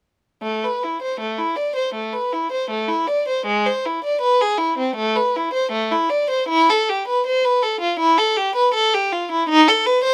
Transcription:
0.42 0.63 A3 medium
0.64 0.83 B4 medium
0.84 1.02 E4 soft
1.02 1.21 C5 medium
1.20 1.39 A3 medium
1.39 1.58 E4 medium
1.56 1.76 D5 medium
1.76 1.95 C5 medium
1.94 2.13 A3 medium
2.13 2.32 B4 medium
2.33 2.52 E4 medium
2.52 2.70 C5 medium
2.70 2.89 A3 medium
2.88 3.08 E4 medium
3.07 3.27 D5 medium
3.28 3.46 C5 medium
3.46 3.65 G#3 medium
3.66 3.84 C5 medium
3.86 4.04 E4 medium
4.04 4.22 D5 medium
4.21 4.40 B4 medium
4.41 4.59 G#4 medium
4.58 4.77 E4 medium
4.78 4.96 C4 medium
4.96 5.15 A3 medium
5.16 5.34 B4 medium
5.36 5.53 E4 medium
5.53 5.71 C5 medium
5.72 5.89 A3 medium
5.91 6.10 E4 medium
6.10 6.29 D5 medium
6.30 6.49 C5 medium
6.49 6.68 E4 medium
6.69 6.88 A4 medium
6.89 7.07 G4 medium
7.08 7.26 B4 medium
7.26 7.44 C5 medium
7.45 7.63 B4 medium
7.63 7.81 A4 medium
7.81 7.99 F4 medium
7.99 8.17 E4 medium
8.18 8.36 A4 medium
8.37 8.55 G4 medium
8.56 8.73 B4 medium
8.74 8.92 A4 medium
8.95 9.11 G4 medium
9.12 9.29 F4 medium
9.32 9.48 E4 medium
9.49 9.65 D#4 loud
9.68 9.84 A4 medium
9.86 10.02 B4 medium
10.04 10.13 C5 medium

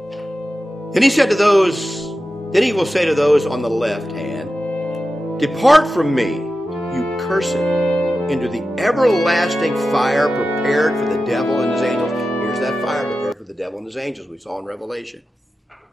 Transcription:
0.00 2.14 A2 medium
0.00 1.37 E3 medium
0.00 0.65 C5 medium
0.63 2.20 E4 medium
0.63 1.41 B4 medium
1.40 2.17 E3 medium
1.40 1.80 A4 medium
1.79 2.20 G4 medium
2.17 4.39 G#2 medium
2.17 2.91 E3 medium
2.17 2.59 B3 medium
2.17 2.93 G#4 medium
2.57 3.67 C4 medium
2.92 3.65 E3 medium
2.92 3.70 B4 medium
3.66 4.41 E3 medium
3.66 4.45 B3 medium
3.66 4.06 G#4 medium
4.05 4.41 E4 loud
4.41 6.37 A2 medium
4.41 5.90 E3 medium
4.41 4.83 C4 medium
4.41 5.03 C5 loud
4.82 5.21 D4 medium
5.19 6.67 E4 medium
5.19 5.67 B4 loud
5.92 6.40 E3 medium
5.92 6.32 A4 loud
6.30 6.67 G4 loud
6.66 8.89 F2 medium
6.66 7.37 F3 medium
6.66 7.14 F4 medium
6.66 7.42 A4 loud
7.41 8.15 F3 medium
7.41 8.18 D4 loud
7.41 8.17 C5 loud
8.16 8.56 F3 medium
8.16 8.56 C4 medium
8.16 8.55 A4 loud
8.54 8.94 G3 medium
8.54 8.95 D4 medium
8.92 11.24 C#3 loud
8.92 10.41 A3 loud
8.92 9.29 E4 loud
8.92 9.68 C#5 loud
9.27 9.67 F#4 loud
9.65 10.05 G#4 loud
9.65 10.42 B4 loud
10.03 11.26 F#4 loud
10.42 11.28 A3 loud
10.42 10.84 A4 loud
10.85 11.30 G#4 loud
11.26 13.32 B2 loud
11.26 12.06 G#3 loud
11.26 11.70 E4 loud
11.26 12.10 E4 loud
11.69 12.09 D4 medium
12.07 13.32 G#3 medium
12.07 12.48 E4 loud
12.07 12.87 D5 loud
12.47 12.88 F#4 loud
12.86 13.32 G#4 loud
12.86 13.27 C#5 loud
13.25 13.32 D5 loud

